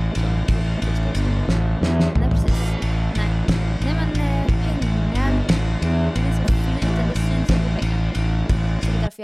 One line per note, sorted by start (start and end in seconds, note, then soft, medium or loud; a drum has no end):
0.15 0.41 A1 medium
0.15 ride medium
0.48 0.74 A1 medium
0.48 kick loud
0.48 ride loud
0.82 1.08 A1 medium
0.82 ride medium
1.15 1.41 G1 medium
1.15 ride medium
1.48 1.74 A1 medium
1.48 snare medium
1.81 2.07 E2 medium
1.81 snare medium
2.00 snare medium
2.15 2.41 A1 medium
2.15 floor tom medium
2.31 floor tom medium
2.48 2.74 A1 medium
2.48 kick loud
2.48 crash medium
2.48 splash medium
2.82 3.08 A1 medium
2.82 ride medium
3.15 3.41 A1 medium
3.15 ride medium
3.48 3.74 A1 medium
3.48 kick medium
3.48 snare loud
3.48 ride medium
3.80 4.07 A1 medium
3.80 ride medium
4.14 4.40 A1 loud
4.14 ride medium
4.48 4.74 A1 medium
4.48 kick loud
4.48 ride medium
4.81 5.07 A1 medium
4.81 ride medium
5.14 5.40 G1 medium
5.14 ride medium
5.48 5.74 A1 medium
5.48 snare loud
5.48 ride loud
5.82 6.08 E2 medium
5.82 ride medium
6.15 6.41 A1 medium
6.15 ride medium
6.48 6.74 A1 medium
6.48 kick loud
6.48 ride loud
6.82 7.08 A1 loud
6.82 ride medium
7.15 7.41 A1 medium
7.15 ride medium
7.49 7.75 A1 loud
7.49 kick medium
7.49 snare loud
7.49 ride loud
7.81 8.08 A1 loud
7.81 ride medium
8.15 8.42 A1 medium
8.15 ride medium
8.49 8.76 A1 medium
8.49 kick loud
8.49 ride medium
8.83 9.08 A1 loud
8.83 ride medium